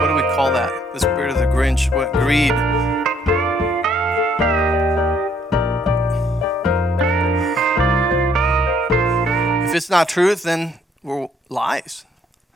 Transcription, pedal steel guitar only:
0.00 0.77 A#4 medium
0.00 0.50 D#5 medium
0.50 0.77 D5 medium
2.50 3.01 D4 medium
2.50 3.05 A#4 medium
3.06 3.12 D#4 medium
3.06 3.11 C5 medium
3.28 3.80 F4 medium
3.28 3.80 D5 medium
3.84 4.36 A4 medium
3.84 4.41 F5 medium
4.41 5.26 G4 medium
4.41 5.26 D#5 medium
7.01 7.52 D4 medium
7.01 7.56 A#4 medium
7.57 7.77 D#4 medium
7.57 7.79 C5 medium
7.79 8.30 F4 medium
7.79 8.35 D5 medium
8.35 8.87 A#4 medium
8.35 8.87 D#5 medium
8.92 9.23 F4 medium
8.92 9.25 C5 medium
9.26 9.74 D4 medium
9.26 9.74 A#4 medium

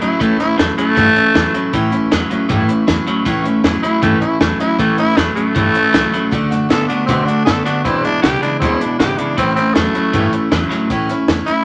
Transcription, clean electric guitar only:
0.01 0.18 A2 medium
0.01 0.19 F#3 loud
0.19 0.54 A2 medium
0.19 0.54 E3 medium
0.57 0.75 A2 medium
0.57 0.75 F#3 loud
0.78 0.94 A2 medium
0.78 0.95 F#3 medium
0.96 1.30 A2 medium
0.96 1.31 E3 medium
1.35 1.52 A2 medium
1.35 1.52 F#3 medium
1.54 1.71 A2 medium
1.54 1.71 F#3 medium
1.74 2.08 A2 medium
1.74 2.08 E3 medium
2.11 2.29 A2 medium
2.11 2.29 F#3 loud
2.30 2.48 A2 medium
2.30 2.48 F#3 medium
2.49 2.84 A2 medium
2.49 2.84 E3 medium
2.87 3.05 A2 medium
2.87 3.05 F#3 medium
3.07 3.24 A2 medium
3.07 3.24 F#3 medium
3.25 3.60 A2 medium
3.25 3.60 E3 medium
3.64 3.81 A2 loud
3.64 3.82 F#3 medium
3.83 4.00 A2 medium
3.83 4.01 F#3 medium
4.02 4.37 A2 medium
4.02 4.37 E3 medium
4.41 4.58 A2 medium
4.41 4.58 F#3 medium
4.61 4.77 A2 medium
4.61 4.78 F#3 medium
4.79 5.13 A2 medium
4.79 5.14 E3 medium
5.17 5.34 A2 medium
5.17 5.35 F#3 medium
5.36 5.54 A2 medium
5.36 5.54 F#3 medium
5.55 5.90 A2 medium
5.55 5.90 E3 medium
5.93 6.11 A2 medium
5.93 6.11 F#3 medium
6.13 6.30 A2 medium
6.13 6.30 F#3 medium
6.33 6.67 D3 medium
6.33 6.67 A3 medium
6.70 6.87 D3 medium
6.70 6.88 B3 loud
6.90 7.07 D3 medium
6.90 7.07 B3 medium
7.09 7.43 D3 medium
7.09 7.43 A3 loud
7.46 7.64 D3 medium
7.46 7.64 B3 medium
7.65 7.83 D3 medium
7.65 7.83 B3 medium
7.84 8.19 E2 medium
7.84 8.19 B2 medium
8.22 8.40 E2 medium
8.22 8.40 C#3 loud
8.41 8.59 E2 medium
8.41 8.59 C#3 medium
8.61 8.95 E2 medium
8.61 8.96 B2 medium
9.00 9.17 E2 medium
9.00 9.17 C#3 medium
9.19 9.36 E2 medium
9.19 9.36 C#3 medium
9.37 9.72 A2 medium
9.37 9.72 E3 medium
9.76 9.93 A2 medium
9.76 9.93 F#3 loud
9.94 10.12 A2 medium
9.94 10.12 F#3 medium
10.13 10.48 A2 medium
10.13 10.48 E3 medium
10.51 10.68 A2 medium
10.51 10.70 F#3 medium
10.70 10.88 A2 medium
10.70 10.88 F#3 medium

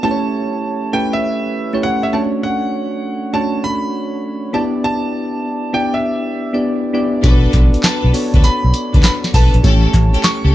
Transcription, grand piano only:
0.03 0.96 A5 loud
0.93 1.12 G5 loud
1.13 1.70 E5 loud
1.83 2.04 F#5 loud
2.03 2.14 E5 medium
2.13 2.20 A5 medium
2.43 3.36 F#5 medium
3.34 3.65 A5 loud
3.64 4.50 B5 loud
4.54 4.61 A5 medium
4.84 5.77 A5 loud
5.74 5.95 G5 medium
5.94 6.50 E5 medium
7.84 8.46 A5 medium
8.44 9.00 B5 loud
9.04 9.11 B5 loud
9.34 10.27 A5 loud
10.24 10.54 C#6 loud

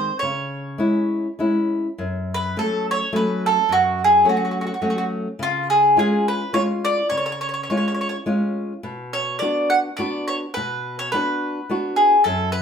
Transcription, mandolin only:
0.00 0.18 C5 medium
0.19 1.33 C#5 medium
2.34 2.57 B4 medium
2.59 2.85 A4 medium
2.91 3.14 C#5 medium
3.16 3.45 B4 medium
3.46 3.72 A4 medium
3.72 4.02 F#4 medium
4.04 4.29 G#4 medium
4.29 4.35 F#4 medium
4.37 4.42 F#4 soft
4.45 4.50 F#4 soft
4.51 4.57 F#4 soft
4.61 4.65 F#4 soft
4.67 4.72 F#4 soft
4.74 4.79 F#4 soft
4.82 4.87 F#4 soft
4.90 4.95 F#4 medium
4.98 5.03 F#4 soft
5.43 5.70 F4 medium
5.70 5.97 G#4 medium
5.99 6.25 G#4 medium
6.28 6.52 B4 medium
6.54 6.62 C#5 loud
6.85 7.09 D5 loud
7.10 7.16 C#5 medium
7.17 7.25 C#5 medium
7.26 7.31 C#5 medium
7.32 7.40 C#5 medium
7.41 7.48 C#5 medium
7.49 7.52 C#5 medium
7.54 7.62 C#5 medium
7.63 7.69 C#5 medium
7.70 7.76 C#5 medium
7.77 7.86 C#5 soft
7.88 7.93 C#5 soft
7.95 8.00 C#5 soft
8.01 8.08 C#5 medium
8.09 8.16 C#5 medium
9.13 9.39 C#5 medium
9.39 9.68 D5 medium
9.70 9.77 F#5 medium
9.97 10.27 D5 medium
10.28 10.35 C#5 medium
10.54 10.96 B4 medium
10.99 11.12 C#5 medium
11.12 12.01 B4 medium
11.96 12.22 G#4 medium
12.24 12.52 A4 medium
12.52 12.61 B4 medium

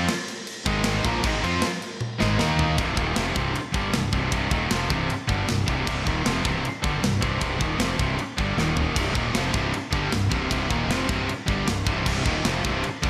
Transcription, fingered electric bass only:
0.66 1.02 G#1 loud
1.05 1.23 A#1 loud
1.24 1.42 G#1 loud
1.43 1.61 F2 medium
2.22 2.39 G#1 loud
2.40 2.76 D#2 loud
2.79 2.96 C1 medium
2.98 3.16 D#1 medium
3.17 3.35 F1 loud
3.36 3.54 C1 medium
3.74 3.92 G1 medium
3.95 4.12 C1 medium
4.13 4.31 C1 medium
4.32 4.50 C1 medium
4.51 4.69 D#1 medium
4.71 4.89 F1 medium
4.91 5.09 C1 medium
5.30 5.47 G1 loud
5.49 5.67 C1 medium
5.68 5.86 C1 medium
5.87 6.05 C1 medium
6.07 6.24 D#1 medium
6.26 6.44 F1 loud
6.45 6.63 C1 loud
6.84 7.02 G1 medium
7.03 7.21 C1 medium
7.23 7.40 C1 medium
7.42 7.60 C1 medium
7.61 7.78 D#1 medium
7.78 7.97 F1 loud
7.99 8.17 C1 medium
8.39 8.56 G1 medium
8.57 8.93 D#1 medium
8.96 9.14 C1 loud
9.15 9.33 D#1 medium
9.35 9.53 F1 medium
9.54 9.72 C1 medium
9.93 10.11 G1 medium
10.13 10.31 C1 medium
10.31 10.50 C1 medium
10.51 10.69 C1 medium
10.71 10.87 D#1 medium
10.88 11.07 F1 loud
11.09 11.27 C1 medium
11.49 11.66 G1 medium
11.67 11.85 C1 medium
11.87 12.05 C1 medium
12.06 12.24 C1 medium
12.26 12.44 D#1 medium
12.45 12.63 F1 loud
12.65 12.83 C1 medium
13.04 13.10 G1 medium

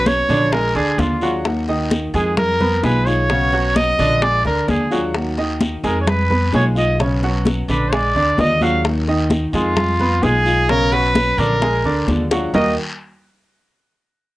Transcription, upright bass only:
0.00 0.22 B1 medium
0.29 0.72 A#1 medium
0.75 0.96 D2 medium
0.98 2.07 D#2 medium
2.14 2.79 F2 loud
2.83 3.92 B1 medium
3.99 4.42 A#1 loud
4.45 4.66 D2 medium
4.68 5.77 D#2 medium
5.84 6.49 F2 loud
6.53 7.62 B1 medium
7.68 8.12 A#1 medium
8.14 8.36 D2 medium
8.38 9.47 D#2 medium
9.53 10.19 F2 loud
10.22 11.32 B1 medium
11.38 11.81 A#1 loud
11.84 12.06 D2 medium
12.07 12.48 D#2 medium
12.53 12.75 D#2 medium

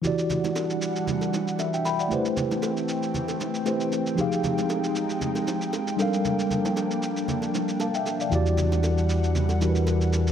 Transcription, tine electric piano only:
0.02 2.06 E3 medium
0.02 2.07 E4 medium
0.02 2.07 F#4 medium
0.06 2.08 G4 medium
0.06 1.58 D5 medium
1.60 1.73 E5 medium
1.74 1.85 E5 medium
1.74 1.85 G5 medium
1.85 1.99 G5 medium
1.85 1.99 B5 medium
2.00 2.25 D5 medium
2.00 2.24 F#5 medium
2.08 3.62 A3 medium
2.08 3.63 E4 medium
2.08 3.63 G4 medium
2.13 3.64 B4 medium
2.13 3.65 C5 medium
3.65 4.17 A3 medium
3.65 4.18 E4 soft
3.65 4.17 G4 soft
3.65 4.19 B4 soft
3.65 4.19 C5 medium
4.15 5.94 F3 medium
4.15 5.95 D#4 medium
4.15 5.96 G4 medium
4.20 5.96 G#4 medium
4.20 5.97 F5 medium
5.97 8.01 G3 medium
5.97 8.01 D4 medium
5.97 8.02 A4 medium
6.01 8.03 A#4 medium
6.01 7.53 F5 medium
7.80 7.94 F5 medium
7.80 7.94 A5 medium
7.95 8.19 E5 medium
7.95 8.19 G5 medium
8.21 8.34 D5 medium
8.21 8.45 F5 medium
8.30 9.57 E3 medium
8.30 9.58 E4 medium
8.30 9.59 F#4 medium
8.34 9.59 G4 medium
8.34 9.60 D5 medium
9.60 10.32 E3 medium
9.60 10.32 E4 soft
9.60 10.32 F#4 soft
9.60 10.32 G4 medium
9.60 9.69 A#4 soft
9.69 10.32 B4 medium

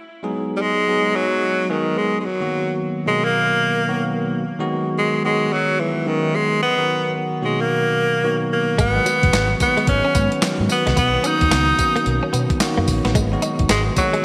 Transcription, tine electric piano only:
0.23 0.62 F#3 loud
0.23 0.62 G#3 medium
0.23 0.62 B3 medium
0.23 0.62 D#4 medium
0.23 0.62 G#4 loud
0.87 1.39 F#3 medium
0.87 1.39 G#3 medium
0.87 1.39 B3 medium
0.87 1.39 D#4 medium
0.87 1.39 G#4 medium
1.69 2.14 F#3 medium
1.69 2.15 G#3 medium
1.69 2.15 B3 medium
1.69 2.15 D#4 medium
1.69 2.15 G#4 medium
2.41 2.79 D#3 medium
2.41 2.80 F#3 medium
2.41 2.80 A#3 medium
2.41 2.80 B3 medium
2.41 2.80 F#4 loud
3.06 3.58 B2 medium
3.06 3.57 D#3 medium
3.06 3.57 F#3 medium
3.06 3.57 A#3 medium
3.06 3.58 D#4 medium
3.88 4.33 D#3 medium
3.88 4.33 F#3 medium
3.88 4.33 A#3 medium
3.88 4.33 B3 medium
3.88 4.33 F#4 loud
4.59 4.98 D#3 loud
4.59 4.98 F#3 loud
4.59 4.98 G#3 loud
4.59 4.98 B3 medium
4.59 4.99 F#4 loud
5.24 5.75 D#3 medium
5.24 5.76 F#3 medium
5.24 5.76 G#3 medium
5.24 5.76 B3 medium
5.24 5.76 F#4 medium
6.06 6.51 D#3 medium
6.06 6.51 F#3 medium
6.06 6.51 G#3 medium
6.06 6.51 B3 medium
6.06 6.51 C#4 medium
6.77 7.16 D#3 medium
6.77 7.16 F#3 medium
6.77 7.16 B3 medium
6.77 7.17 F#4 loud
6.77 7.16 A#4 medium
7.42 7.94 B2 medium
7.42 7.93 D#3 medium
7.42 7.93 F#3 medium
7.42 7.94 A#3 medium
7.42 7.94 F#4 medium
8.24 8.69 D#3 medium
8.24 8.69 F#3 medium
8.24 8.69 A#3 medium
8.24 8.69 B3 medium
8.24 8.69 F#4 loud
8.95 9.34 D#3 medium
8.95 9.34 F#3 medium
8.95 9.34 G#3 medium
8.95 9.35 B3 medium
8.95 9.35 F#4 loud
9.60 10.11 D#3 medium
9.60 10.12 F#3 medium
9.60 10.12 G#3 medium
9.60 9.69 A#3 medium
9.60 10.12 F#4 medium
9.68 10.15 B3 medium
10.42 10.87 D#3 medium
10.42 10.87 F#3 medium
10.42 10.87 G#3 medium
10.42 10.88 B3 medium
10.42 10.88 F#4 medium
11.14 11.53 D#3 medium
11.14 11.53 F#3 medium
11.14 11.53 A#3 medium
11.14 11.53 B3 medium
11.14 11.53 F#4 medium
11.79 12.30 D#3 medium
11.79 12.30 F#3 medium
11.79 12.30 A#3 medium
11.79 12.30 B3 medium
11.79 12.31 C#4 medium
12.61 13.06 D#3 medium
12.61 13.06 F#3 medium
12.61 13.06 A#3 medium
12.61 13.06 B3 medium
12.61 13.06 F#4 loud
13.32 13.71 D#3 loud
13.32 13.71 F#3 loud
13.32 13.71 G#3 medium
13.32 13.71 B3 medium
13.32 13.71 F#4 loud
13.97 14.25 D#3 medium
13.97 14.25 F#3 medium
13.97 14.25 G#3 medium
13.97 14.05 A#3 medium
13.97 14.25 F#4 loud
14.04 14.25 B3 medium

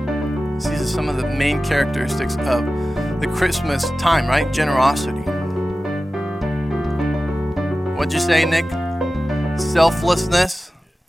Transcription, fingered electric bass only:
0.00 0.59 D2 medium
0.64 1.05 A1 loud
1.07 1.74 G1 medium
1.80 2.20 D2 loud
2.24 2.90 D2 medium
2.96 3.36 A1 loud
3.39 4.06 F1 loud
4.11 4.51 G1 loud
4.54 5.21 D2 loud
5.26 5.67 F#2 loud
5.70 6.36 G2 medium
6.41 6.82 D2 loud
6.84 7.51 D2 loud
7.56 7.97 F#2 loud
7.99 8.66 F2 loud
8.71 9.12 F2 loud
9.15 9.81 D2 loud
9.86 10.27 A1 loud
10.30 10.46 G1 medium

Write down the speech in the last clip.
These are some of the main characteristics of the Christmas time, right? Generosity. What'd you say, Nick? Selflessness?